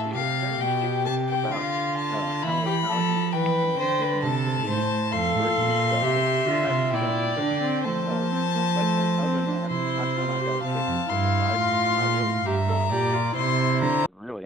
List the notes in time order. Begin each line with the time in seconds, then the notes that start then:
Already playing: A2 A4
0.15 C3 G4 F5
0.60 B2 G5
1.06 C3 A5
1.29 G5
1.51 D3 F4 F5
1.98 A5
2.42 E3 E4 B5
2.66 G4
2.88 F3 A4
3.33 E3 B4 G5
3.78 D3 C5
4.02 B4
4.23 C3 A4 A5
4.68 A2 C5
5.12 F2 A4 F5 C6
5.35 A2
5.58 A#2
6.02 C3 G4 E5
6.47 D3 F4
6.70 C3
6.93 A#2 E4 D5 G5
7.39 D3 D4
7.62 C4
7.84 F3 A3 C5 A5
8.09 A#3
8.32 C4
8.55 A#3
8.78 A3
9.24 C4
9.47 D4
9.70 C3 E4 C5 C6
10.17 F4
10.40 G4
10.63 C3 C4 F5 A5
10.86 F2
11.09 G2 E4 C6
11.55 A2 F4
12.00 A#2
12.22 A2
12.45 G2 G4 E5 A#5
12.68 A4
12.90 A#2 G4 D5
13.13 F4
13.36 C3 E4 C5 C6
13.81 D3 A#5